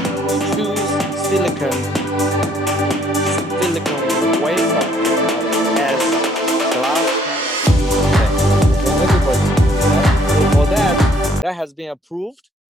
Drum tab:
CC |----------------|----------------|----------------|----------------|
HH |xxoxxxoxxxoxxxox|xxoxxxoxxxoxxxox|xxoxxxoxxxoxxxox|xxoxxxoxxxox----|
SH |xxxxxxxxxxxxxxxx|xxxxxxxxxxxxxxxx|xxxxxxxxxxxxxxxx|xxxxxxxxxxxx----|
CP |----------------|----------------|----------------|----------------|
SD |o--o--o-o-----o-|o-----o-o--o--o-|o-o-o-o-o-o-o-o-|oooooooooooo----|
BD |o---o---o---o---|o---o---o---o---|o---o---o---o---|o---o---o-------|

CC |x---------------|----------------|
HH |xxoxxxoxxxoxxxox|xxoxxxoxxxoxxxox|
SH |xxxxxxxxxxxxxxxx|xxxxxxxxxxxxxxxx|
CP |----x-------x---|----x-x-----x---|
SD |----------------|----------------|
BD |o---o---o---o---|o---o---o---o---|